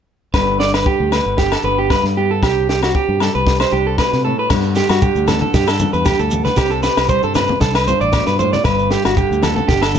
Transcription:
0.34 G1 G2 D3 B3 D4 G4 B4, kick, snare, low agogo
0.60 D4 D5, snare
0.74 B4, snare, low agogo
0.86 G4, kick
1.00 D2
1.12 D3 D4 B4, snare, low agogo
1.26 G1
1.38 G4, kick, snare
1.52 A4, snare, low agogo
1.64 G1 B3 B4
1.79 G4
1.90 G2 D4 B4, kick, snare, low agogo
2.04 G2, snare
2.17 B3 G4
2.31 A4
2.42 C2 C3 G4, kick, snare, low agogo
2.69 G4, snare
2.83 F#4, snare, low agogo
2.95 G4, kick
3.09 G2
3.20 G3 G4 A4, snare, low agogo
3.35 C2 B4
3.47 G4, kick, snare
3.60 C5, snare, low agogo
3.72 C2 D4 G4
3.87 A4
3.98 B2 B4, kick, snare, low agogo
4.13 C3, snare
4.25 A2 A4
4.39 B4
4.50 G2 D3 B3 D4 G4, muted clean electric guitar stroke, kick, snare, crash, low agogo, shekere
4.64 shekere
4.75 G4, snare, shekere
4.89 G2 F#4, snare, low agogo, shekere
5.02 D3 G4, kick, shekere
5.15 D2, shekere
5.28 B3 A4, snare, high conga, low conga, low agogo, shekere
5.41 A4, high conga
5.54 G2 G4, kick, snare, shekere
5.67 A4, snare, low agogo, shekere
5.79 G2, high conga, low conga, shekere
5.93 E2 B4, shekere
6.05 G4, kick, snare, low agogo, shekere
6.19 D2 A4, shekere
6.31 B3, low conga, shekere
6.45 B4, snare, high conga, shekere
6.56 C2 C3 G4, kick, snare, low agogo, shekere
6.70 A4, shekere
6.83 G4 B4, snare, shekere
6.96 C2, snare, low agogo, shekere
7.09 G3 C5, kick, shekere
7.23 G2 A4, shekere
7.35 D4 B4, snare, high conga, low conga, low agogo, shekere
7.49 high conga
7.61 C2 A4, kick, snare, shekere
7.75 B4, snare, low agogo, shekere
7.88 G2 C5, high conga, shekere
8.01 A1 D5, shekere
8.13 B2, kick, snare, low agogo, shekere
8.26 G2 B4, snare, shekere
8.39 A2 C5, low conga, shekere
8.53 D5, snare, high conga, shekere
8.64 G1 G2 B4, kick, snare, low agogo, shekere
8.79 shekere
8.91 G4, snare, shekere
9.05 G1 F#4, snare, low agogo, shekere
9.17 D3 G4, kick, shekere
9.31 D2, shekere
9.43 B3 A4, snare, high conga, low conga, low agogo, shekere
9.56 A4, high conga
9.68 G1 G4, kick, snare, shekere
9.82 A4, snare, low agogo, shekere
9.95 G2, high conga, low conga, shekere

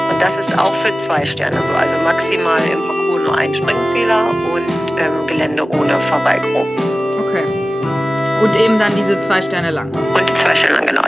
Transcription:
Already playing: C#2 C#3 C#4 E4 G4 B4
0.11 A1, kick, closed hi-hat
0.46 B1 C#3 C#4 E4, snare, closed hi-hat
0.51 G4 B4
0.82 closed hi-hat
1.17 G1, kick, closed hi-hat
1.51 F1 F3 C4 E4 G4, kick, closed hi-hat
1.57 A4
1.89 closed hi-hat
2.23 A4, closed hi-hat
2.56 F3 C4 E4 G4, snare, closed hi-hat
2.61 A4
2.92 closed hi-hat
3.27 G1, kick, closed hi-hat
3.61 F1 F3 C4 F4 G4 E5, kick, closed hi-hat
3.66 A4
3.98 closed hi-hat
4.32 E1, kick, closed hi-hat
4.66 F1 F3 C4 E4, snare, closed hi-hat
4.70 G4 A4
5.03 closed hi-hat
5.37 B1, kick, closed hi-hat
5.72 C2 C3 C4 D4 E4, kick, closed hi-hat
5.76 A4 B4
6.08 closed hi-hat
6.43 A4, closed hi-hat
6.76 C3 C4 D4 E4 G4, snare, closed hi-hat
6.80 A4 D5
7.13 closed hi-hat
7.47 B1, kick, closed hi-hat
7.80 C#2 C#3 C#4 E4, kick, closed hi-hat
7.85 G4 B4
8.18 closed hi-hat
8.52 A1, kick, closed hi-hat
8.86 B1 C#3 B3 E4 G4, snare, closed hi-hat
8.92 C#4 B4
9.23 closed hi-hat
9.58 G1, kick, closed hi-hat
9.92 F1 F3 C4 E4 G4, kick, closed hi-hat
9.96 E4 A4
10.29 closed hi-hat

